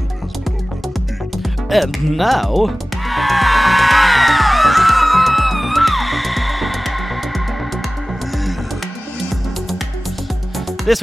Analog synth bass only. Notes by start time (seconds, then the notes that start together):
0.22 F#1
0.35 F#1
0.71 F#1
0.84 C#2
1.20 G#1
1.33 G#1
1.69 B1
1.82 F#1
2.19 B1
2.31 B1
2.68 F#1
2.81 F#1
3.17 B1
3.30 B1
3.66 B1
3.79 B1
4.15 B1
4.28 B1
4.65 B1
4.77 A1
5.14 C#2
5.26 C#2
5.63 B1
5.76 F#1
6.12 B1
6.25 B1
6.61 F#1
6.74 F#1
7.10 B1
7.23 B1
7.60 B1
7.72 B1
8.09 B1
8.22 B1
8.58 F#1
8.71 F#1
9.56 F#1
9.69 F#2
10.06 F#1
10.18 F#1
10.55 C#2
10.67 F#2